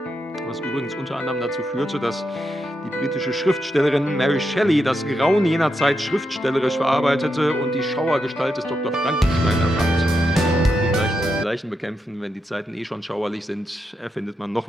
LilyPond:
<<
  \new Staff \with { instrumentName = "Lead electric guitar" } { \time 4/4 \key e \minor \tempo 4 = 105 r1 | r1 | r1 | r2. r8 d''8 |
e''4 g''4 a''4 g''4 | }
  \new Staff \with { instrumentName = "Vibraphone" } { \time 4/4 \key e \minor r8 a'4 r8 b'4 r8 d''8~ | d''8 r8 b'4 r8 d''8 b'8 a'8 | r8 a'4 r2 c''8~ | c''8 r8 b'4 r8 d''8 b'8 a'8 |
r8 a'4 r8 b'4 r8 d''8 | }
  \new Staff \with { instrumentName = "Ambient pad" } { \time 4/4 \key e \minor r1 | r1 | r1 | r1 |
<e d' g' b'>1 | }
  \new Staff \with { instrumentName = "Clean electric guitar" } { \time 4/4 \key e \minor e8 d'8 b'8 e'8 b'8 d'8 g8 d'8 | e8 d'8 b'8 e'8 b'8 d'8 g8 d'8 | a,8 c'8 c''8 e'8 c''8 c'8 a8 c'8 | b,8 d'8 b'8 fis'8 b'8 d'8 b8 d'8 |
e8 b'8 d'8 g8 d'8 b'8 d'8 e'8 | }
  \new Staff \with { instrumentName = "Fingered electric bass" } { \clef bass \time 4/4 \key e \minor r1 | r1 | r1 | r1 |
e,4 e,4 e,8 r4. | }
  \new DrumStaff \with { instrumentName = "Drums" } \drummode { \time 4/4 r4 r4 r4 r4 | r4 r4 r4 r4 | r4 r4 r4 r4 | r4 r4 r4 r4 |
<cymc bd>8 <hh sn>8 hh8 hh8 <hh sn>8 <hh bd>8 hh8 hh8 | }
>>